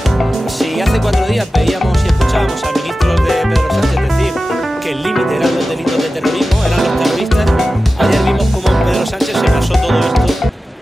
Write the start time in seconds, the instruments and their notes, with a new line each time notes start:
Already playing: clav A4
0.05 fingered electric bass A1, clav C3 G3 B3, clean electric guitar G3, muted hollow-body jazz guitar stroke, kick, closed hi-hat
0.20 hollow-body jazz guitar G4 C5 E5
0.33 clean electric guitar A3, closed hi-hat
0.47 muted hollow-body jazz guitar stroke, muted fingered electric bass stroke, muted clean electric guitar stroke, closed hi-hat
0.60 muted clean electric guitar stroke, snare, closed hi-hat
0.74 clean electric guitar A3, muted hollow-body jazz guitar stroke
0.86 fingered electric bass A1, clav C3 G3 B3, clean electric guitar A3, hollow-body jazz guitar G4 C5 E5, kick, closed hi-hat
1.01 muted hollow-body jazz guitar stroke, closed hi-hat
1.12 hollow-body jazz guitar G4 C5 F#5, kick, closed hi-hat
1.29 fingered electric bass A2, clean electric guitar G3
1.40 muted hollow-body jazz guitar stroke, muted clean electric guitar stroke, closed hi-hat
1.54 fingered electric bass A1, clean electric guitar A3, hollow-body jazz guitar G4 C5 F#5, kick, snare
1.66 muted hollow-body jazz guitar stroke, muted clean electric guitar stroke, snare, closed hi-hat
1.81 fingered electric bass C2, clean electric guitar A3, hollow-body jazz guitar G4 C5 F#5
1.93 fingered electric bass F#1, clean electric guitar G3, clav A4, muted hollow-body jazz guitar stroke, kick, open hi-hat
2.09 fingered electric bass G1, muted hollow-body jazz guitar stroke, kick
2.20 fingered electric bass A1, clav C3 G3 B3 C5, muted hollow-body jazz guitar stroke, kick, closed hi-hat
2.35 clav G4, hollow-body jazz guitar G4 C5 E5
2.48 clav A4, closed hi-hat
2.63 clav C5, muted hollow-body jazz guitar stroke, muted fingered electric bass stroke, closed hi-hat
2.75 snare, closed hi-hat
2.89 clav A4, muted hollow-body jazz guitar stroke
3.00 fingered electric bass E2, hollow-body jazz guitar G4 C5 E5, clav D5, kick, closed hi-hat
3.16 clav C5, muted hollow-body jazz guitar stroke, kick
3.28 hollow-body jazz guitar G4 C5 F#5, clav A4, muted fingered electric bass stroke, closed hi-hat
3.44 fingered electric bass A2, clav G4
3.55 clav C5, muted hollow-body jazz guitar stroke, kick, closed hi-hat
3.70 fingered electric bass G2, hollow-body jazz guitar G4 C5 E5, snare
3.81 fingered electric bass C2, clav A4, muted hollow-body jazz guitar stroke, snare, closed hi-hat
3.97 hollow-body jazz guitar G4 C5 F#5, clav G4
4.09 fingered electric bass C2, clav E4, muted hollow-body jazz guitar stroke, open hi-hat
4.23 muted hollow-body jazz guitar stroke
4.35 clav F#4, muted hollow-body jazz guitar stroke
4.50 hollow-body jazz guitar C4 F#4 B4, clav E4
4.62 clav D4, muted hollow-body jazz guitar stroke
4.77 muted hollow-body jazz guitar stroke
5.04 clav F#4, muted hollow-body jazz guitar stroke
5.16 clav C3 E3 F#3 B3, hollow-body jazz guitar C4 F#4 B4
5.31 muted hollow-body jazz guitar stroke
5.43 hollow-body jazz guitar C4 F#4 C5, snare
5.59 snare
5.70 muted hollow-body jazz guitar stroke
5.85 hollow-body jazz guitar C4 F#4 C5, snare
5.98 snare
6.12 muted hollow-body jazz guitar stroke
6.24 hollow-body jazz guitar C4 F#4 B4, snare
6.38 muted hollow-body jazz guitar stroke, snare
6.51 fingered electric bass A1, muted hollow-body jazz guitar stroke, kick, crash, tambourine
6.65 hollow-body jazz guitar G4 C5 E5, muted clean electric guitar stroke
6.77 clav C3 E3 G3 B3, clean electric guitar A3, muted hollow-body jazz guitar stroke, closed hi-hat, tambourine
6.92 clean electric guitar C4, muted hollow-body jazz guitar stroke, muted fingered electric bass stroke
7.05 muted clean electric guitar stroke, snare, closed hi-hat, tambourine
7.20 clean electric guitar A3, muted hollow-body jazz guitar stroke
7.31 fingered electric bass E2, clean electric guitar A3, hollow-body jazz guitar G4 C5 E5, kick, closed hi-hat, tambourine
7.46 clav C3 E3 G3 B3, muted hollow-body jazz guitar stroke, kick, closed hi-hat
7.58 clean electric guitar G3, hollow-body jazz guitar G4 C5 F#5, muted fingered electric bass stroke, closed hi-hat
7.75 fingered electric bass A2
7.85 muted hollow-body jazz guitar stroke, muted clean electric guitar stroke, kick, closed hi-hat, tambourine
7.99 fingered electric bass G2, clav C3 E3 G3 B3, clean electric guitar A3, hollow-body jazz guitar G4 C5 E5, snare
8.12 fingered electric bass C2, muted hollow-body jazz guitar stroke, snare, closed hi-hat, tambourine
8.27 hollow-body jazz guitar G4 C5 F#5
8.39 fingered electric bass C2, clean electric guitar A3, muted hollow-body jazz guitar stroke, open hi-hat, tambourine
8.54 muted hollow-body jazz guitar stroke
8.65 fingered electric bass A1, clav C3 E3 G3 B3, clean electric guitar G3, muted hollow-body jazz guitar stroke, kick, closed hi-hat, tambourine
8.81 hollow-body jazz guitar G4 C5 E5
8.93 clean electric guitar A3, muted hollow-body jazz guitar stroke, closed hi-hat, tambourine
9.08 muted hollow-body jazz guitar stroke, muted clean electric guitar stroke, muted fingered electric bass stroke
9.20 muted clean electric guitar stroke, snare, closed hi-hat, tambourine
9.34 clav C3 E3 G3 B3, clean electric guitar A3, muted hollow-body jazz guitar stroke
9.46 fingered electric bass A1, clean electric guitar A3, hollow-body jazz guitar G4 C5 E5, kick, closed hi-hat
9.62 muted hollow-body jazz guitar stroke, closed hi-hat
9.73 hollow-body jazz guitar G4 C5 F#5, kick, closed hi-hat
9.88 fingered electric bass A2, clav C3 E3 G3 B3, clean electric guitar G3
10.00 muted hollow-body jazz guitar stroke, muted clean electric guitar stroke, closed hi-hat, tambourine
10.15 fingered electric bass A1, clean electric guitar A3, hollow-body jazz guitar G4 C5 F#5, kick, snare
10.27 muted hollow-body jazz guitar stroke, muted clean electric guitar stroke, snare, closed hi-hat, tambourine
10.42 fingered electric bass C2, clean electric guitar A3, hollow-body jazz guitar G4 C5 F#5